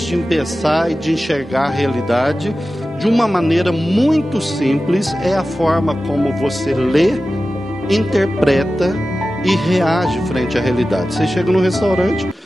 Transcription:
Already playing: felt piano E2, ambient pad G3 G4 C5, cello A#3
0.13 felt piano C5
0.33 felt piano G4
0.51 felt piano C5
0.72 felt piano A#4
0.92 felt piano C5
1.11 felt piano G4
1.29 felt piano C5
1.49 felt piano G3
1.69 felt piano G2 G5, ambient pad A3 G4 B4, cello E4
1.84 felt piano A3
1.97 felt piano B4
2.13 felt piano G4
2.26 felt piano D3, cello D4
2.42 felt piano A3
2.53 cello B3, felt piano B4
2.70 felt piano G4
2.82 felt piano D3 E5, cello E4
2.98 felt piano A3
3.11 cello D4, felt piano B4
3.26 felt piano G4
3.38 felt piano G2 D5, cello B3
3.55 felt piano A3
3.66 cello C4, felt piano B4
3.83 felt piano G4
3.95 felt piano D3, cello D4
4.10 felt piano A3
4.25 felt piano B4
4.37 felt piano G4
4.51 felt piano D3
4.66 felt piano A3
4.80 felt piano B4
4.93 felt piano G4
5.06 felt piano C2 G5, ambient pad G3 E4 C5, cello E4
5.21 felt piano G3
5.34 cello D4, felt piano C5
5.47 felt piano E4
5.62 felt piano G2, cello C4
5.76 felt piano G3
5.90 cello E4, felt piano C5
6.02 felt piano E4
6.16 felt piano G2 E5, cello E4
6.31 felt piano G3
6.44 felt piano C5
6.58 felt piano E4
6.72 felt piano C2 C5
6.87 felt piano G3
6.99 felt piano C5
7.14 felt piano E4
7.26 felt piano G2, cello G4
7.41 felt piano G3
7.55 felt piano C5
7.69 felt piano E4
7.82 felt piano G2, cello E4
7.97 felt piano G3
8.11 cello G4, felt piano C5
8.25 felt piano E4
8.37 felt piano D2 D5, ambient pad A3 F#4 D5, cello F#4
8.53 felt piano F#3
8.68 felt piano A4
8.82 felt piano D4
8.93 felt piano A2, cello E4
9.09 felt piano F#3
9.21 felt piano A4 A5
9.38 felt piano D4
9.48 felt piano A2 B5, cello D4
9.65 felt piano F#3
9.79 felt piano A4
9.92 felt piano D4
10.03 felt piano D2 A5, cello F#4
10.20 felt piano F#3
10.33 cello E4, felt piano A4
10.47 felt piano D4
10.61 felt piano A2, cello D4
10.77 felt piano F#3
10.90 cello E4, felt piano A4
11.04 felt piano D4
11.16 felt piano A2 F#5, cello F#4
11.32 felt piano F#3
11.46 felt piano A4
11.59 felt piano D4
11.72 felt piano E2 E5, ambient pad B3 G4 D5, cello G4
11.88 felt piano G3
12.03 felt piano G4
12.16 felt piano D4
12.28 cello E4

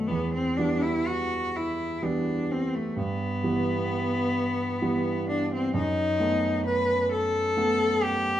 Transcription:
Already playing: grand piano D#3 F#3 B3
0.08 grand piano E2, cello B3
0.34 cello C4
0.57 grand piano E3 G3 B3, cello D4
0.82 cello E4
1.08 cello F#4
1.56 cello E4
2.02 grand piano E3 G3 B3, cello D4
2.52 cello C4
2.75 cello A3
2.96 grand piano G2, cello B3
3.43 grand piano E3 G3 B3
4.82 grand piano E3 G3 B3
5.30 cello D4
5.54 cello C4
5.74 grand piano F#2, cello D#4
6.20 grand piano A3 B3
6.66 cello B4
7.12 cello A4
7.57 grand piano A3 B3
8.03 cello G4

